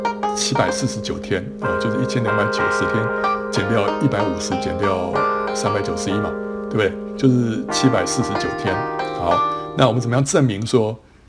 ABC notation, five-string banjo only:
X:1
M:4/4
L:1/16
Q:"Swing 16ths" 1/4=94
K:Ablyd
V:1 name="Five-string banjo"
B A2 B c8- c2 z2 | z4 G2 F2 E2 E2 C2 B,2 | D2 C B,4 z8 z | z4 F2 E2 C2 D6 |]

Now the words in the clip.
七百四十九天啊，就是一千两百九十天，减掉一百五十，减掉三百九十一嘛，对不对？就是七百四十九天。好，那我们怎么样证明说